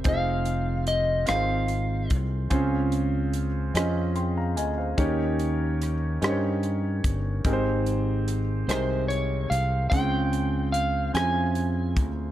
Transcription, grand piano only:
<<
  \new Staff \with { instrumentName = "Grand piano" } { \time 6/8 \key des \lydian \tempo 4. = 49 << { r2. | r2 <g'' c'''>16 <f'' bes''>16 <ees'' aes''>16 <c'' f''>16~ | <c'' f''>16 r2 r8. | r2. |
r2. | } \\ { <c' ees' f' aes' c''>4 r8 <c' ees' f' aes' bes' c''>4 r8 | <c' des' f' aes' c''>4 r8 <c' des' f' aes' ees''>4 r8 | <des' ees' g' bes' des''>4 r8 <des' ees' g' bes' c'' des''>4 r8 | <c' ees' g' aes' bes' c''>4 r8 <c ees' g' aes' bes'>4 r8 |
<c' des' ees' f' aes' c''>4 r8 <c' des' fes' f' aes' c''>4 r8 | } >> }
  \new Staff \with { instrumentName = "Grand piano" } { \clef bass \time 6/8 \key des \lydian r2. | des4. r4. | ees4. r4. | aes,4. r4. |
des4. r4. | }
>>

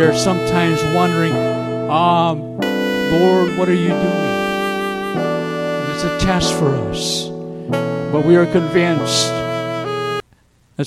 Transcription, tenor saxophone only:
\new Staff \with { instrumentName = "Tenor saxophone" } { \time 6/8 \key e \major \tempo 4. = 47 a'2~ a'8 r8 | b'4 a'8 g'4. | d'2~ d'8 r8 | cis'8 dis'8 e'4. gis'8 | }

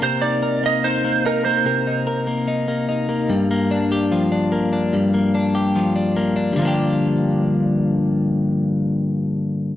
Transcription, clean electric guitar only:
\new Staff \with { instrumentName = "Clean electric guitar" } { \time 4/4 \key g \minor \tempo 4 = 147 <c bes'>8 ees'8 bes'8 bes8 ees'8 bes8 ees'8 bes8 | <c bes'>8 ees'8 bes'8 bes8 ees'8 bes8 ees'8 bes8 | g,8 bes8 d'8 g'8 f8 d'8 bes8 d'8 | g,8 bes8 d'8 g'8 f8 d'8 bes8 d'8 |
<g, d f bes d' g'>1~ | <g, d f bes d' g'>1 | }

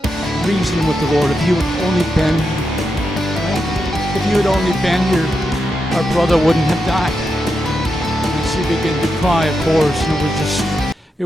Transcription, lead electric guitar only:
\new Staff \with { instrumentName = "Lead electric guitar" } { \time 4/4 \key d \major \tempo 4 = 154 <d' d''>8 <e' e''>8 <fis' fis''>4 <a' a''>8. <fis' fis''>8. <e' e''>8 | <d' d''>8 <d' d''>4. r2 | <d' d''>8 <e' e''>8 <fis' fis''>4 <g' g''>8. <fis' fis''>8. <e' e''>8 | <g' g''>8 <fis' fis''>4. r4 <g' g''>4 |
<a' a''>8 <fis' fis''>4 <fis' fis''>8 <a' a''>4. <b' b''>8 | <a' a''>8 <a' a''>2. r8 | <d' d''>8 <e' e''>8 <fis' fis''>8 <g' g''>4 <d' d''>8 <fis' fis''>8 <g' g''>8 | }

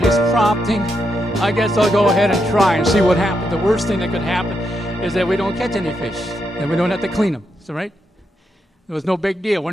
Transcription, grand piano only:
<<
  \new Staff \with { instrumentName = "Grand piano" } { \time 6/8 \key bes \major \tempo 4. = 35 << { r4. r16 c'''16 <d'' bes''>16 <bes' g''>16 <a' f''>16 <f' d''>16~ | <f' d''>16 r2 r8. | r2. | } \\ { <f' bes' d''>4 r2 | <f' bes' d''>2.~ | <f' bes' d''>2. | } >> }
  \new Staff \with { instrumentName = "Grand piano" } { \clef bass \time 6/8 \key bes \major bes,4. r4. | bes,,2.~ | bes,,2. | }
>>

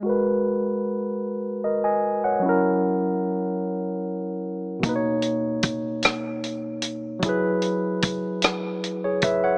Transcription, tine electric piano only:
\new Staff \with { instrumentName = "Tine electric piano" } { \time 6/8 \key gis \minor \tempo 4. = 50 << { r2 <ais' dis''>16 <dis'' gis''>8 <cis'' fis''>16~ | <cis'' fis''>16 r2 r8. | r2. | r2 r16 <gis' cis''>16 <b' e''>16 <cis'' fis''>16 | } \\ { <gis fis' ais' b'>2. | <fis cis' e' ais'>2. | <b, ais dis' b' cis''>2. | <fis e' gis' b'>2. | } >> }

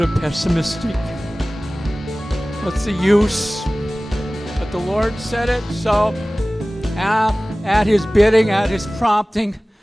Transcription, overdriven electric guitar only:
\new Staff \with { instrumentName = "Overdriven electric guitar" } { \clef bass \time 4/4 \key a \major \tempo 4 = 132 <a, e a cis' e' a'>4. <a, e a cis' e' a'>4. <a, e a cis' e' a'>4 | <d a d' fis' a'>4. <d a d' fis' a'>4. <d a d' fis' a'>4 | <d a d' fis' a'>4. <d a d' fis' a'>4. <d a d' fis' a'>4 | <a, e a>8 <a, e>8 <a, e>8 <a, e a>8 <a, e>8 <a, e>8 <a, e>8 <a, e>8 |
<a, e a>8 <a, e>8 <a, e>8 <a, e>8 <a, e a>8 <a, e>8 <a, e>8 <a, e>8 | }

